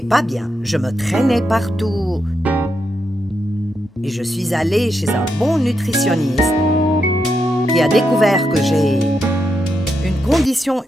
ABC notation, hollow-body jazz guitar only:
X:1
M:4/4
L:1/8
Q:"Swing" 1/4=92
K:G#m
V:1 name="Hollow-body jazz guitar"
z3 [G,CE]3 z [D,C=GA] | z6 z [G,B,F_B] | z3 [G,B,FA]3 z2 | [G,B,E]3 z [E,A,C]3 z |]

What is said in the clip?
pas bien, je me traînais partout. Et je suis allée chez un bon nutritionniste qui a découvert que j'ai une condition